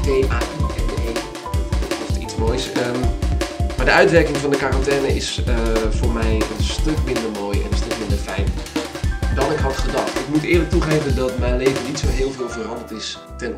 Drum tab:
CC |----------------|----------------|----------------|----------------|
RD |x-x-x-x-x-x-x-x-|x-x-x---x-x-x-x-|x-x-x-x-x-x-x-x-|x-x-x---x-x-x---|
HH |----------------|------o---------|----------------|------o---------|
SD |--o-oo-o-o-oo-o-|--oooo-----o-ooo|--o-oo-o-o-o-oo-|o-oooo-----o-o--|
BD |o--o--o---o-----|o-----o--oo-----|o--o--o-----o---|------o--oo-----|

CC |----------------|----------------|----------------|----------------|
RD |x-x-x-x-x-x-x-x-|x-x-x---x-x-x-x-|x-x-x-x-x-xxx-x-|x-x-x---x---xxx-|
HH |----------------|------o---------|----------------|------o---------|
SD |--o-oo-o-o-oo-o-|--oooo-----o-ooo|--o-oo-o-oooo-o-|--oooo------oooo|
BD |o--o--o---o-----|o-----o--oo-----|o--o--o---------|o-----o--o------|

CC |x---------------|
RD |----------------|
HH |----------------|
SD |----------------|
BD |o---------------|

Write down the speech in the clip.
T-A-I-N-E, dat, dat, heeft iets moois. Um, maar de uitwerking van de quarantaine is voor mij een stuk minder mooi en een stuk minder fijn dan ik had gedacht. Ik moet eerlijk toegeven dat mijn leven niet zo heel veel veranderd is ten